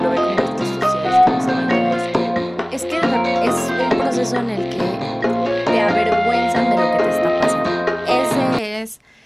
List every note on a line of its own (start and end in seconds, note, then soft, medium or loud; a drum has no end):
0.00 0.54 F2 medium
0.00 0.16 C3 medium
0.00 0.16 D#3 medium
0.00 0.16 A3 medium
0.00 0.16 C4 medium
0.00 0.14 F4 medium
0.00 0.16 A5 loud
0.16 0.38 A3 soft
0.16 0.38 C4 soft
0.16 0.37 F4 medium
0.16 0.30 D#5 loud
0.16 high bongo soft
0.16 high conga soft
0.37 0.59 C3 medium
0.37 0.59 D#3 medium
0.37 0.60 A3 medium
0.37 0.60 C4 medium
0.37 0.59 F4 medium
0.37 high bongo medium
0.37 high conga loud
0.37 short guiro medium
0.37 claves medium
0.59 1.22 C2 loud
0.59 0.81 A3 soft
0.59 0.82 C4 soft
0.59 0.81 F4 medium
0.59 0.82 F5 loud
0.59 high conga soft
0.59 short guiro medium
0.81 1.04 D#5 loud
0.81 muted steel-string acoustic guitar stroke medium
0.81 high bongo medium
0.81 long guiro medium
0.81 claves medium
1.04 1.25 A3 soft
1.04 1.26 C4 soft
1.04 1.25 F4 soft
1.04 1.26 F#4 medium
1.04 high bongo soft
1.04 high conga soft
1.25 2.30 A#1 medium
1.25 1.69 C3 medium
1.25 1.70 D#3 medium
1.25 1.70 A3 medium
1.25 1.70 C4 medium
1.25 1.70 F4 medium
1.25 1.48 A4 medium
1.25 high bongo medium
1.25 low bongo medium
1.25 high conga medium
1.25 short guiro medium
1.48 1.69 C5 loud
1.48 high bongo soft
1.48 high conga medium
1.48 short guiro medium
1.69 1.91 F3 medium
1.69 1.92 A#3 medium
1.69 1.92 C#4 medium
1.69 1.92 F4 medium
1.69 1.90 C5 medium
1.69 1.92 C#5 loud
1.69 high bongo medium
1.69 high conga soft
1.69 long guiro medium
1.69 claves medium
1.92 2.13 C#4 soft
1.92 2.05 F4 loud
1.92 2.13 F4 soft
1.92 2.13 C5 medium
1.92 high conga soft
2.13 2.35 F3 medium
2.13 2.35 A#3 medium
2.13 2.36 C#4 medium
2.13 2.36 F4 medium
2.13 2.34 C5 medium
2.13 high bongo medium
2.13 high conga loud
2.13 short guiro medium
2.35 2.98 F2 loud
2.35 2.57 C#4 soft
2.35 2.57 F4 soft
2.35 2.57 C5 medium
2.35 high conga soft
2.35 low conga medium
2.35 short guiro medium
2.35 claves medium
2.58 muted steel-string acoustic guitar stroke medium
2.58 high bongo medium
2.58 high conga soft
2.58 long guiro medium
2.81 3.02 C#4 soft
2.81 3.02 F4 soft
2.81 3.02 C5 medium
2.81 high conga soft
2.92 3.02 E5 medium
3.02 4.06 F2 medium
3.02 3.45 F3 medium
3.02 3.46 A#3 medium
3.02 3.46 C#4 medium
3.02 3.46 F4 medium
3.02 3.47 C5 medium
3.02 3.13 F5 loud
3.02 high bongo medium
3.02 low bongo medium
3.02 high conga medium
3.02 short guiro medium
3.02 claves medium
3.13 3.24 A#4 medium
3.24 3.35 C#5 loud
3.24 high conga soft
3.24 short guiro medium
3.36 3.46 F5 loud
3.46 3.68 C3 medium
3.46 3.68 D#3 medium
3.46 3.68 A3 medium
3.46 3.68 C4 medium
3.46 3.67 F4 medium
3.46 3.57 D#5 loud
3.46 high bongo medium
3.46 high conga soft
3.46 long guiro medium
3.57 3.68 C#5 loud
3.68 3.90 A3 soft
3.68 3.90 C4 medium
3.68 3.90 F4 medium
3.68 3.79 C5 loud
3.68 high bongo soft
3.68 high conga soft
3.80 3.90 A#4 medium
3.90 4.11 C3 medium
3.90 4.12 D#3 medium
3.90 4.12 A3 medium
3.90 4.12 C4 medium
3.90 4.11 F4 medium
3.90 4.01 A4 medium
3.90 high bongo medium
3.90 high conga loud
3.90 short guiro medium
3.90 claves medium
4.02 4.08 F4 medium
4.13 4.75 C2 loud
4.13 4.35 A3 soft
4.13 4.34 C4 soft
4.13 4.34 F4 soft
4.13 high conga soft
4.13 short guiro medium
4.34 muted steel-string acoustic guitar stroke medium
4.34 high bongo medium
4.34 high conga soft
4.34 long guiro medium
4.34 claves medium
4.57 4.78 A3 soft
4.57 4.78 C4 soft
4.57 4.78 F4 medium
4.57 high bongo soft
4.57 high conga soft
4.78 5.82 A#1 loud
4.78 5.21 C3 medium
4.78 5.22 D#3 medium
4.78 5.22 A3 medium
4.78 5.22 C4 medium
4.78 5.22 F4 medium
4.78 high bongo medium
4.78 low bongo medium
4.78 high conga medium
4.78 short guiro medium
5.01 high bongo soft
5.01 high conga medium
5.01 short guiro medium
5.22 5.44 F3 medium
5.22 5.44 A#3 medium
5.22 5.44 C#4 medium
5.22 5.44 F4 medium
5.22 5.43 C5 medium
5.22 cowbell loud
5.22 high conga soft
5.22 long guiro medium
5.22 claves medium
5.44 5.67 C#4 soft
5.44 5.66 F4 soft
5.44 5.65 C5 soft
5.44 5.69 C#5 medium
5.44 5.66 C#5 medium
5.44 cowbell medium
5.44 high conga soft
5.66 5.88 F3 medium
5.66 5.88 A#3 medium
5.66 5.88 C#4 medium
5.66 5.89 F4 medium
5.66 5.88 A#4 medium
5.66 5.88 C5 medium
5.66 5.90 D#5 loud
5.66 cowbell medium
5.66 high conga loud
5.66 short guiro medium
5.88 6.50 F2 loud
5.88 6.11 C#4 soft
5.88 6.32 F4 medium
5.88 6.11 F4 soft
5.88 6.10 C5 soft
5.88 6.55 F5 loud
5.88 cowbell medium
5.88 high conga soft
5.88 low conga medium
5.88 short guiro medium
5.88 claves medium
6.11 muted steel-string acoustic guitar stroke medium
6.11 cowbell loud
6.11 high conga soft
6.11 long guiro medium
6.33 6.54 C#4 soft
6.33 6.54 F4 soft
6.33 6.76 A#4 medium
6.33 6.54 C5 soft
6.33 high conga soft
6.54 7.59 F2 medium
6.54 6.98 F3 medium
6.54 6.98 A#3 medium
6.54 6.98 C#4 medium
6.54 6.99 F4 medium
6.54 6.99 C5 medium
6.54 6.76 F5 loud
6.54 cowbell medium
6.54 high conga medium
6.54 short guiro medium
6.54 claves medium
6.77 6.98 D#4 medium
6.77 8.06 D#5 loud
6.77 high conga soft
6.77 short guiro medium
6.98 7.20 C3 medium
6.98 7.20 D#3 medium
6.98 7.21 A3 medium
6.98 7.41 C4 medium
6.98 7.21 C4 medium
6.98 7.20 F4 medium
6.98 cowbell loud
6.98 high conga soft
6.98 long guiro medium
7.21 7.42 A3 soft
7.21 7.43 C4 medium
7.21 7.42 F4 medium
7.21 high conga soft
7.42 7.64 C3 medium
7.42 7.64 D#3 medium
7.42 7.64 A3 medium
7.42 7.65 C4 medium
7.42 7.64 D#4 medium
7.42 7.65 F4 medium
7.42 cowbell medium
7.42 high conga loud
7.42 short guiro medium
7.42 claves medium
7.64 8.06 F2 loud
7.64 7.87 A3 soft
7.64 7.87 C4 soft
7.64 7.86 F4 medium
7.64 8.08 C5 medium
7.64 cowbell medium
7.64 high conga soft
7.64 short guiro medium
7.87 muted steel-string acoustic guitar stroke medium
7.87 cowbell loud
7.87 high conga soft
7.87 long guiro medium
7.87 claves medium
8.08 8.30 C2 medium
8.08 8.31 A3 soft
8.08 8.30 C4 soft
8.08 8.51 D#4 medium
8.08 8.30 F4 soft
8.08 high conga soft
8.31 8.59 A#1 loud
8.31 8.59 C3 medium
8.31 8.59 D#3 medium
8.31 8.59 A3 medium
8.31 8.59 C4 medium
8.31 8.59 F4 medium
8.31 cowbell medium
8.31 high conga medium
8.31 short guiro medium
8.52 8.59 A#4 medium
8.52 cowbell medium
8.52 high conga medium
8.52 short guiro medium